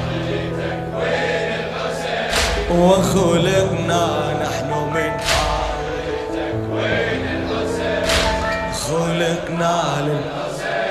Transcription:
0, 0, Header, 1, 2, 480
1, 0, Start_track
1, 0, Tempo, 803213
1, 2007, Time_signature, 9, 3, 24, 8
1, 2479, Tempo, 782269
1, 4399, Tempo, 759494
1, 5346, End_track
2, 0, Start_track
2, 0, Title_t, "Grand piano"
2, 0, Program_c, 0, 0
2, 0, Control_c, 0, 64, 127
2, 0, Note_on_c, 0, 40, 39
2, 0, Note_on_c, 0, 47, 31
2, 68, Note_on_c, 0, 64, 35
2, 150, Note_off_c, 0, 47, 0
2, 181, Note_on_c, 0, 68, 34
2, 267, Note_off_c, 0, 64, 0
2, 306, Note_on_c, 0, 71, 36
2, 385, Note_off_c, 0, 68, 0
2, 420, Note_on_c, 0, 78, 37
2, 510, Note_off_c, 0, 71, 0
2, 556, Note_on_c, 0, 76, 39
2, 629, Note_off_c, 0, 78, 0
2, 676, Note_on_c, 0, 80, 49
2, 757, Note_off_c, 0, 76, 0
2, 798, Note_on_c, 0, 76, 38
2, 877, Note_off_c, 0, 80, 0
2, 921, Note_on_c, 0, 80, 29
2, 997, Note_off_c, 0, 76, 0
2, 1064, Note_on_c, 0, 76, 39
2, 1117, Note_off_c, 0, 80, 0
2, 1167, Note_on_c, 0, 80, 37
2, 1248, Note_off_c, 0, 76, 0
2, 1296, Note_on_c, 0, 78, 33
2, 1359, Note_off_c, 0, 80, 0
2, 1414, Note_on_c, 0, 71, 33
2, 1484, Note_off_c, 0, 78, 0
2, 1534, Note_on_c, 0, 68, 32
2, 1604, Note_off_c, 0, 71, 0
2, 1641, Note_on_c, 0, 64, 37
2, 1724, Note_off_c, 0, 68, 0
2, 1766, Note_on_c, 0, 47, 35
2, 1837, Note_off_c, 0, 64, 0
2, 1895, Note_on_c, 0, 64, 32
2, 1958, Note_off_c, 0, 47, 0
2, 1984, Note_off_c, 0, 40, 0
2, 2005, Note_on_c, 0, 38, 46
2, 2010, Note_off_c, 0, 64, 0
2, 2016, Control_c, 0, 64, 0
2, 2119, Note_on_c, 0, 45, 38
2, 2120, Control_c, 0, 64, 127
2, 2241, Note_on_c, 0, 64, 36
2, 2311, Note_off_c, 0, 45, 0
2, 2357, Note_on_c, 0, 69, 41
2, 2431, Note_off_c, 0, 64, 0
2, 2477, Note_on_c, 0, 71, 44
2, 2551, Note_off_c, 0, 69, 0
2, 2595, Note_on_c, 0, 78, 37
2, 2673, Note_off_c, 0, 71, 0
2, 2716, Note_on_c, 0, 76, 40
2, 2791, Note_off_c, 0, 78, 0
2, 2824, Note_on_c, 0, 81, 54
2, 2910, Note_off_c, 0, 76, 0
2, 2951, Note_on_c, 0, 88, 35
2, 2957, Note_on_c, 0, 76, 44
2, 2973, Note_on_c, 0, 93, 33
2, 2993, Note_on_c, 0, 95, 31
2, 3020, Note_off_c, 0, 81, 0
2, 3052, Note_on_c, 0, 81, 39
2, 3145, Note_off_c, 0, 76, 0
2, 3183, Note_on_c, 0, 76, 43
2, 3251, Note_off_c, 0, 81, 0
2, 3305, Note_on_c, 0, 81, 43
2, 3379, Note_off_c, 0, 76, 0
2, 3425, Note_on_c, 0, 78, 38
2, 3502, Note_off_c, 0, 81, 0
2, 3548, Note_on_c, 0, 71, 38
2, 3624, Note_off_c, 0, 78, 0
2, 3678, Note_on_c, 0, 69, 38
2, 3748, Note_off_c, 0, 71, 0
2, 3795, Note_on_c, 0, 64, 45
2, 3873, Note_off_c, 0, 69, 0
2, 3935, Note_on_c, 0, 45, 37
2, 3991, Note_off_c, 0, 64, 0
2, 4052, Note_on_c, 0, 64, 38
2, 4121, Note_off_c, 0, 45, 0
2, 4132, Note_off_c, 0, 88, 0
2, 4136, Note_off_c, 0, 38, 0
2, 4143, Note_off_c, 0, 93, 0
2, 4153, Note_off_c, 0, 95, 0
2, 4167, Note_off_c, 0, 64, 0
2, 4171, Control_c, 0, 64, 0
2, 4174, Note_on_c, 0, 34, 47
2, 4252, Control_c, 0, 64, 127
2, 4297, Note_on_c, 0, 41, 40
2, 4414, Note_on_c, 0, 64, 43
2, 4480, Note_off_c, 0, 41, 0
2, 4538, Note_on_c, 0, 69, 43
2, 4600, Note_off_c, 0, 64, 0
2, 4663, Note_on_c, 0, 70, 48
2, 4721, Note_off_c, 0, 69, 0
2, 4778, Note_on_c, 0, 74, 39
2, 4842, Note_off_c, 0, 70, 0
2, 4881, Note_on_c, 0, 76, 51
2, 4960, Note_off_c, 0, 74, 0
2, 5016, Note_on_c, 0, 81, 64
2, 5071, Note_off_c, 0, 76, 0
2, 5118, Note_on_c, 0, 88, 37
2, 5120, Note_on_c, 0, 76, 49
2, 5138, Note_on_c, 0, 93, 37
2, 5162, Note_on_c, 0, 94, 40
2, 5178, Note_on_c, 0, 98, 35
2, 5199, Note_off_c, 0, 81, 0
2, 5243, Note_on_c, 0, 81, 44
2, 5312, Note_off_c, 0, 76, 0
2, 5346, Note_off_c, 0, 34, 0
2, 5346, Note_off_c, 0, 81, 0
2, 5346, Note_off_c, 0, 88, 0
2, 5346, Note_off_c, 0, 93, 0
2, 5346, Note_off_c, 0, 94, 0
2, 5346, Note_off_c, 0, 98, 0
2, 5346, End_track
0, 0, End_of_file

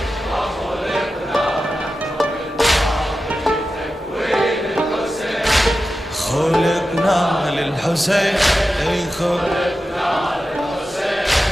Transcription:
0, 0, Header, 1, 3, 480
1, 0, Start_track
1, 0, Tempo, 842697
1, 1019, Time_signature, 4, 2, 24, 8
1, 1989, Tempo, 874636
1, 3909, Tempo, 913242
1, 4869, Tempo, 875912
1, 6041, End_track
2, 0, Start_track
2, 0, Title_t, "Koto"
2, 0, Program_c, 0, 107
2, 0, Note_on_c, 0, 57, 35
2, 0, Note_on_c, 0, 62, 49
2, 0, Note_on_c, 0, 63, 50
2, 0, Note_on_c, 0, 67, 60
2, 0, Note_on_c, 0, 69, 80
2, 507, Note_on_c, 0, 74, 62
2, 540, Note_on_c, 0, 70, 72
2, 541, Note_off_c, 0, 63, 0
2, 575, Note_off_c, 0, 57, 0
2, 575, Note_off_c, 0, 69, 0
2, 769, Note_off_c, 0, 74, 0
2, 772, Note_on_c, 0, 74, 76
2, 815, Note_off_c, 0, 74, 0
2, 818, Note_on_c, 0, 74, 57
2, 842, Note_off_c, 0, 74, 0
2, 844, Note_on_c, 0, 74, 67
2, 897, Note_off_c, 0, 74, 0
2, 899, Note_on_c, 0, 74, 61
2, 933, Note_off_c, 0, 74, 0
2, 935, Note_on_c, 0, 74, 70
2, 962, Note_off_c, 0, 67, 0
2, 973, Note_off_c, 0, 74, 0
2, 975, Note_on_c, 0, 74, 57
2, 1024, Note_off_c, 0, 74, 0
2, 1027, Note_on_c, 0, 74, 68
2, 1061, Note_off_c, 0, 74, 0
2, 1064, Note_on_c, 0, 74, 58
2, 1144, Note_on_c, 0, 75, 85
2, 1178, Note_off_c, 0, 62, 0
2, 1178, Note_off_c, 0, 74, 0
2, 1273, Note_on_c, 0, 74, 81
2, 1307, Note_off_c, 0, 75, 0
2, 1504, Note_off_c, 0, 70, 0
2, 1506, Note_on_c, 0, 70, 87
2, 1877, Note_off_c, 0, 70, 0
2, 1880, Note_on_c, 0, 70, 90
2, 1987, Note_on_c, 0, 69, 76
2, 2020, Note_off_c, 0, 70, 0
2, 2178, Note_off_c, 0, 74, 0
2, 2442, Note_off_c, 0, 69, 0
2, 2444, Note_on_c, 0, 69, 66
2, 2479, Note_on_c, 0, 67, 78
2, 2679, Note_off_c, 0, 67, 0
2, 2681, Note_on_c, 0, 67, 60
2, 2702, Note_on_c, 0, 63, 72
2, 3069, Note_off_c, 0, 69, 0
2, 3071, Note_on_c, 0, 69, 70
2, 3182, Note_on_c, 0, 70, 81
2, 3215, Note_off_c, 0, 69, 0
2, 3663, Note_on_c, 0, 69, 72
2, 3696, Note_off_c, 0, 70, 0
2, 3800, Note_off_c, 0, 67, 0
2, 3897, Note_on_c, 0, 74, 67
2, 3929, Note_off_c, 0, 63, 0
2, 4674, Note_off_c, 0, 69, 0
2, 4739, Note_off_c, 0, 74, 0
2, 4854, Note_on_c, 0, 67, 40
2, 4947, Note_off_c, 0, 67, 0
2, 4947, Note_on_c, 0, 69, 40
2, 5171, Note_off_c, 0, 69, 0
2, 5173, Note_on_c, 0, 69, 35
2, 5223, Note_on_c, 0, 67, 53
2, 5583, Note_on_c, 0, 63, 46
2, 5819, Note_on_c, 0, 62, 50
2, 5851, Note_off_c, 0, 63, 0
2, 6041, Note_off_c, 0, 62, 0
2, 6041, Note_off_c, 0, 67, 0
2, 6041, Note_off_c, 0, 69, 0
2, 6041, End_track
3, 0, Start_track
3, 0, Title_t, "Shamisen"
3, 0, Program_c, 1, 106
3, 0, Note_on_c, 1, 69, 95
3, 751, Note_off_c, 1, 69, 0
3, 767, Note_on_c, 1, 74, 89
3, 1225, Note_off_c, 1, 74, 0
3, 1253, Note_on_c, 1, 74, 98
3, 1384, Note_off_c, 1, 74, 0
3, 1384, Note_on_c, 1, 70, 98
3, 1444, Note_off_c, 1, 70, 0
3, 1476, Note_on_c, 1, 74, 78
3, 1482, Note_on_c, 1, 70, 98
3, 1507, Note_off_c, 1, 74, 0
3, 1959, Note_off_c, 1, 70, 0
3, 1972, Note_on_c, 1, 69, 98
3, 2438, Note_off_c, 1, 69, 0
3, 2452, Note_on_c, 1, 67, 83
3, 2684, Note_off_c, 1, 67, 0
3, 2694, Note_on_c, 1, 63, 75
3, 3158, Note_off_c, 1, 63, 0
3, 3175, Note_on_c, 1, 70, 77
3, 3637, Note_off_c, 1, 70, 0
3, 3660, Note_on_c, 1, 69, 80
3, 3889, Note_off_c, 1, 69, 0
3, 3901, Note_on_c, 1, 74, 77
3, 4608, Note_off_c, 1, 74, 0
3, 4895, Note_on_c, 1, 69, 63
3, 5222, Note_off_c, 1, 69, 0
3, 5253, Note_on_c, 1, 67, 62
3, 5477, Note_off_c, 1, 67, 0
3, 5477, Note_on_c, 1, 63, 62
3, 5581, Note_off_c, 1, 63, 0
3, 5608, Note_on_c, 1, 63, 53
3, 5823, Note_off_c, 1, 63, 0
3, 5839, Note_on_c, 1, 62, 49
3, 6041, Note_off_c, 1, 62, 0
3, 6041, End_track
0, 0, End_of_file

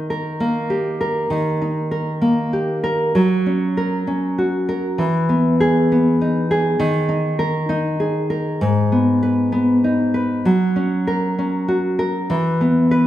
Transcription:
0, 0, Header, 1, 2, 480
1, 0, Start_track
1, 0, Tempo, 609756
1, 1029, Time_signature, 6, 3, 24, 8
1, 10287, End_track
2, 0, Start_track
2, 0, Title_t, "Nylon-string guitar"
2, 0, Program_c, 0, 24
2, 0, Note_on_c, 0, 51, 75
2, 0, Note_on_c, 0, 63, 53
2, 79, Note_on_c, 0, 70, 61
2, 317, Note_on_c, 0, 58, 69
2, 551, Note_on_c, 0, 67, 55
2, 789, Note_off_c, 0, 70, 0
2, 792, Note_on_c, 0, 70, 62
2, 1016, Note_off_c, 0, 51, 0
2, 1025, Note_on_c, 0, 51, 75
2, 1262, Note_off_c, 0, 63, 0
2, 1271, Note_on_c, 0, 63, 51
2, 1503, Note_off_c, 0, 70, 0
2, 1506, Note_on_c, 0, 70, 60
2, 1741, Note_off_c, 0, 58, 0
2, 1744, Note_on_c, 0, 58, 69
2, 1982, Note_off_c, 0, 67, 0
2, 1992, Note_on_c, 0, 67, 53
2, 2229, Note_off_c, 0, 70, 0
2, 2232, Note_on_c, 0, 70, 68
2, 2472, Note_off_c, 0, 51, 0
2, 2476, Note_off_c, 0, 58, 0
2, 2479, Note_on_c, 0, 54, 77
2, 2522, Note_off_c, 0, 67, 0
2, 2522, Note_off_c, 0, 70, 0
2, 2523, Note_off_c, 0, 63, 0
2, 2726, Note_on_c, 0, 61, 51
2, 2970, Note_on_c, 0, 70, 60
2, 3197, Note_off_c, 0, 61, 0
2, 3206, Note_on_c, 0, 61, 60
2, 3451, Note_on_c, 0, 66, 54
2, 3680, Note_off_c, 0, 70, 0
2, 3689, Note_on_c, 0, 70, 64
2, 3917, Note_off_c, 0, 54, 0
2, 3922, Note_on_c, 0, 52, 77
2, 3967, Note_off_c, 0, 61, 0
2, 3969, Note_off_c, 0, 70, 0
2, 3970, Note_off_c, 0, 66, 0
2, 4164, Note_on_c, 0, 59, 56
2, 4412, Note_on_c, 0, 68, 67
2, 4636, Note_off_c, 0, 59, 0
2, 4659, Note_on_c, 0, 59, 65
2, 4891, Note_on_c, 0, 63, 61
2, 5120, Note_off_c, 0, 68, 0
2, 5123, Note_on_c, 0, 68, 71
2, 5345, Note_off_c, 0, 52, 0
2, 5349, Note_on_c, 0, 51, 88
2, 5405, Note_off_c, 0, 59, 0
2, 5579, Note_off_c, 0, 63, 0
2, 5579, Note_on_c, 0, 63, 54
2, 5813, Note_off_c, 0, 68, 0
2, 5817, Note_on_c, 0, 70, 68
2, 6051, Note_off_c, 0, 63, 0
2, 6054, Note_on_c, 0, 63, 65
2, 6296, Note_on_c, 0, 68, 60
2, 6524, Note_off_c, 0, 70, 0
2, 6533, Note_on_c, 0, 70, 64
2, 6779, Note_on_c, 0, 44, 76
2, 6786, Note_off_c, 0, 51, 0
2, 6827, Note_off_c, 0, 70, 0
2, 6828, Note_off_c, 0, 63, 0
2, 6829, Note_off_c, 0, 68, 0
2, 7021, Note_on_c, 0, 59, 53
2, 7262, Note_on_c, 0, 71, 59
2, 7487, Note_off_c, 0, 59, 0
2, 7496, Note_on_c, 0, 59, 61
2, 7748, Note_on_c, 0, 63, 53
2, 7974, Note_off_c, 0, 71, 0
2, 7983, Note_on_c, 0, 71, 61
2, 8228, Note_off_c, 0, 44, 0
2, 8229, Note_on_c, 0, 54, 77
2, 8274, Note_off_c, 0, 59, 0
2, 8276, Note_off_c, 0, 71, 0
2, 8279, Note_off_c, 0, 63, 0
2, 8469, Note_on_c, 0, 61, 53
2, 8717, Note_on_c, 0, 70, 64
2, 8953, Note_off_c, 0, 61, 0
2, 8962, Note_on_c, 0, 61, 59
2, 9197, Note_on_c, 0, 66, 60
2, 9428, Note_off_c, 0, 70, 0
2, 9437, Note_on_c, 0, 70, 67
2, 9676, Note_off_c, 0, 54, 0
2, 9680, Note_on_c, 0, 52, 84
2, 9725, Note_off_c, 0, 70, 0
2, 9726, Note_off_c, 0, 66, 0
2, 9728, Note_off_c, 0, 61, 0
2, 9925, Note_on_c, 0, 59, 57
2, 10165, Note_on_c, 0, 71, 66
2, 10287, Note_off_c, 0, 52, 0
2, 10287, Note_off_c, 0, 59, 0
2, 10287, Note_off_c, 0, 71, 0
2, 10287, End_track
0, 0, End_of_file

